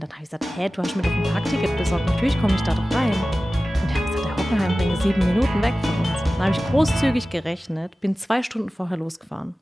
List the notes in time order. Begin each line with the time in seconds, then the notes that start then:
0.41 snare
0.84 snare
1.03 A1 A2 G#4, kick, closed hi-hat
1.24 C#5, snare, closed hi-hat
1.35 B4
1.44 A1 C#4 A4, snare, closed hi-hat
1.56 G#4
1.65 C#2 E3, closed hi-hat
1.77 A4
1.86 E2 G#4, kick, snare, closed hi-hat
1.97 A1 B4
2.08 C#4 C#5, kick, closed hi-hat
2.18 E4
2.28 A1 E2 B4, kick, closed hi-hat
2.48 A1 A2 G#4 A4, kick, closed hi-hat
2.70 B4, kick, closed hi-hat
2.81 A4
2.91 A1 C#4 B4, snare, closed hi-hat
3.03 C#5
3.12 C#2 E3 A4, snare, closed hi-hat
3.23 C#5
3.32 E2 B4, kick, closed hi-hat
3.42 A1
3.52 C#4 C#5, kick, closed hi-hat
3.65 E4
3.74 C#2 E2, kick, snare, closed hi-hat
3.94 D2 D3 G#4, kick, closed hi-hat
4.16 C#5, closed hi-hat
4.28 B4
4.37 D2 C#4 A4, snare, closed hi-hat
4.49 G#4
4.58 F#2 F#3, closed hi-hat
4.70 A4
4.79 A1 G#4, kick, closed hi-hat
4.90 D2 B4
5.00 C#4 C#5, kick, closed hi-hat
5.10 E4
5.21 B1 A2 B4, kick, closed hi-hat
5.41 A1 A2 E3 C#4 E4 A4, kick, closed hi-hat
5.46 G#4
5.63 B4, kick, closed hi-hat
5.73 A4
5.83 A1 C#4 B4, snare, closed hi-hat
5.94 C#5
6.04 C#2 E3 A4, closed hi-hat
6.14 C#5
6.25 E2 B4, kick, snare
6.36 A1
6.45 E4 C#5, mid tom
6.57 snare
6.66 A1 E2, floor tom
6.88 A1 A2 E3 C#4 E4 A4, kick, crash
6.92 G#4